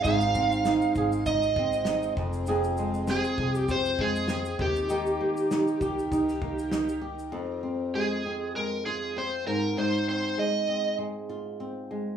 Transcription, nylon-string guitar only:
X:1
M:4/4
L:1/8
Q:"Swing 16ths" 1/4=99
K:Ab
V:1 name="Nylon-string guitar"
[A,,CEA] C E A E C E F,, | [F,,A] A, C A C A, C E, | [E,G] B, E G E B, E G | F,, C A, C A, F C A,, |
A,, C A, C A, F C A, |]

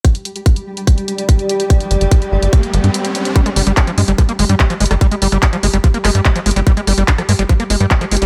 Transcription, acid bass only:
X:1
M:4/4
L:1/16
Q:1/4=145
K:Cm
V:1 name="Acid bass" clef=bass
z16 | z16 | G, A, G, G, D F, A, G, F, B, A, G, G, F, A, G, | G, A, G, G, D F, A, G, F, B, A, G, G, F, A, G, |
G, A, G, G, D F, A, G, F, B, A, G, G, F, A, G, |]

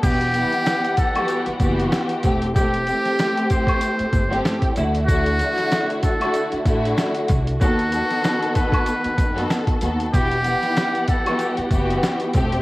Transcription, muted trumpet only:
X:1
M:4/4
L:1/16
Q:"Swing 16ths" 1/4=95
K:Em
V:1 name="Muted trumpet"
G6 A3 z6 z | G6 c6 z4 | F6 A3 z6 z | F6 B6 z4 |
G6 A3 z6 z |]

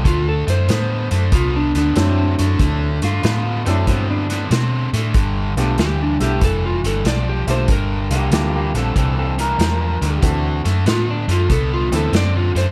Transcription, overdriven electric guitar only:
X:1
M:4/4
L:1/8
Q:"Swing" 1/4=94
K:G
V:1 name="Overdriven electric guitar" clef=bass
[D,A,] [D,A,] [D,B,] [D,A,] [D,B,] [D,B,] [D,C] [D,A,] | [D,A,] [D,A,] [D,B,] [D,A,] [D,B,] [D,B,] [D,C] [D,A,] | [G,,D,] [G,,D,] [G,,E,] [G,,D,] [G,,E,] [G,,E,] [G,,=F,] [G,,D,] | [G,,D,] [G,,D,] [G,,E,] [G,,D,] [G,,E,] [G,,E,] [G,,=F,] [G,,D,] |
[D,A,] [D,A,] [D,B,] [D,A,] [D,B,] [D,B,] [D,C] [D,A,] |]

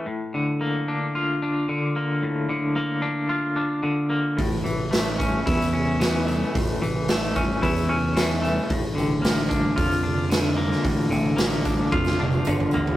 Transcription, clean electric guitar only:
X:1
M:4/4
L:1/8
Q:1/4=111
K:none
V:1 name="Clean electric guitar"
A,, D, _B, D F D D, B, | A,, D, _B, D F D D, B, | A,, E, A, ^C E C E, A, | A,, E, A, ^C E C E, A, |
A,, D, _B, D F D D, B, | A,, D, _B, D F D D, B, |]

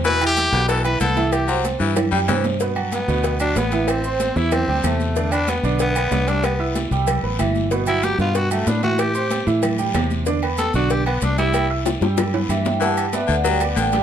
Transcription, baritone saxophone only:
X:1
M:4/4
L:1/8
Q:1/4=188
K:G
V:1 name="Baritone saxophone" clef=bass
E,3 D, E,2 D,2- | D, F,2 E,2 G, E,2 | z8 | z8 |
z8 | z8 | z8 | z8 |
z8 | z8 | E,3 D, F,2 D,2 |]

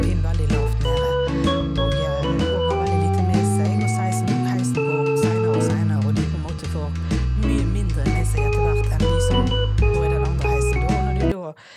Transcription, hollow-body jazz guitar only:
X:1
M:4/4
L:1/8
Q:"Swing" 1/4=127
K:F#dor
V:1 name="Hollow-body jazz guitar"
z4 z [E,A,C]3 | z [E,A,C] z6 | z6 z [E,B,D] | z6 z [G,CE] |
z6 z [F,B,^B,] | z6 z [E,B,D] |]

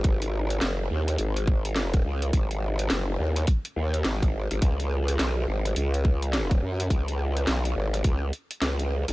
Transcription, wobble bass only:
X:1
M:4/4
L:1/16
Q:"Swing 16ths" 1/4=105
K:G#m
V:1 name="Wobble bass" clef=bass
G,,,4 F,,,2 D,,2 G,,,6 C,,2 | G,,,4 F,,,2 D,,2 z2 D,,2 G,,,3 G,,, | C,,4 B,,,2 G,,,2 C,,6 F,,2 | C,,4 B,,,2 G,,,2 C,,2 z2 C,,3 G,,, |]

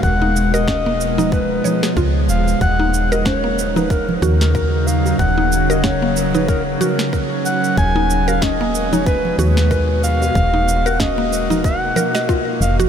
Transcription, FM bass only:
X:1
M:4/4
L:1/8
Q:"Swing 16ths" 1/4=93
K:Abdor
V:1 name="FM bass" clef=bass
E,,,4- E,,, z D,, E,,, | E,,,4- E,,, E,,3 | E,,,4- E,,, z3 | E,,,4- E,,, E,,3 |
E,,,4- E,,, z2 F,,, |]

